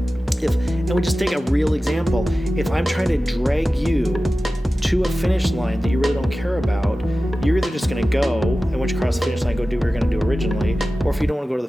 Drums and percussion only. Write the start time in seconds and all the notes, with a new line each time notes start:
0.08 closed hi-hat
0.28 kick, closed hi-hat
0.48 kick, closed hi-hat
0.68 closed hi-hat
0.87 closed hi-hat
0.97 cross-stick
1.07 kick, closed hi-hat
1.14 closed hi-hat
1.21 closed hi-hat
1.27 snare, closed hi-hat
1.37 closed hi-hat
1.47 kick, closed hi-hat
1.67 kick, closed hi-hat
1.87 snare, closed hi-hat
2.07 kick, closed hi-hat
2.26 kick, closed hi-hat
2.46 closed hi-hat
2.66 kick, closed hi-hat
2.86 snare, closed hi-hat
2.93 closed hi-hat
2.99 closed hi-hat
3.06 kick, closed hi-hat
3.26 closed hi-hat
3.46 kick, closed hi-hat
3.66 kick, closed hi-hat
3.85 kick, closed hi-hat
4.05 closed hi-hat
4.15 cross-stick
4.25 kick, closed hi-hat
4.32 closed hi-hat
4.38 closed hi-hat
4.45 snare, closed hi-hat
4.55 closed hi-hat
4.65 kick, closed hi-hat
4.72 closed hi-hat
4.78 closed hi-hat
4.85 kick, closed hi-hat
5.05 snare, closed hi-hat
5.11 closed hi-hat
5.18 closed hi-hat
5.24 kick
5.44 kick
5.84 kick
6.04 snare
6.24 kick
6.64 kick
6.83 kick
7.33 cross-stick
7.43 kick
7.63 snare
7.83 kick
8.03 kick
8.22 snare
8.42 kick
8.62 kick
9.02 kick
9.22 snare
9.42 kick
9.81 kick
10.01 kick
10.21 kick
10.51 cross-stick
10.61 kick
10.81 snare
11.01 kick
11.21 kick